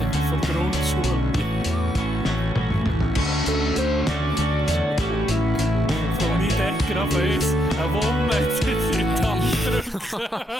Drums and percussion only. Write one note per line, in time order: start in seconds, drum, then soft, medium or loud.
0.13 closed hi-hat soft
0.43 snare medium
0.43 closed hi-hat medium
0.73 closed hi-hat medium
1.04 closed hi-hat soft
1.34 kick medium
1.34 closed hi-hat medium
1.64 closed hi-hat medium
1.95 kick medium
1.95 closed hi-hat medium
2.25 snare soft
2.56 high tom medium
2.70 mid tom medium
2.86 mid tom medium
3.00 floor tom medium
3.15 kick medium
3.15 crash loud
3.46 closed hi-hat medium
3.76 closed hi-hat medium
4.07 snare medium
4.07 closed hi-hat medium
4.37 closed hi-hat medium
4.68 closed hi-hat medium
4.98 kick medium
4.98 closed hi-hat medium
5.28 closed hi-hat medium
5.59 closed hi-hat medium
5.89 snare medium
5.89 closed hi-hat medium
6.20 closed hi-hat medium
6.50 closed hi-hat medium
6.80 kick medium
6.80 closed hi-hat medium
7.11 closed hi-hat medium
7.41 closed hi-hat medium
7.71 snare loud
7.71 closed hi-hat medium
8.02 closed hi-hat medium
8.32 closed hi-hat medium
8.62 kick medium
8.62 closed hi-hat medium
8.93 closed hi-hat medium
9.23 kick medium
9.23 closed hi-hat medium
9.53 snare medium
9.53 closed hi-hat medium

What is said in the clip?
vor Grundschule, Ja. das ist unglaublich. Frau Niedecker auf uns, eine Wumme in die Hand drückt.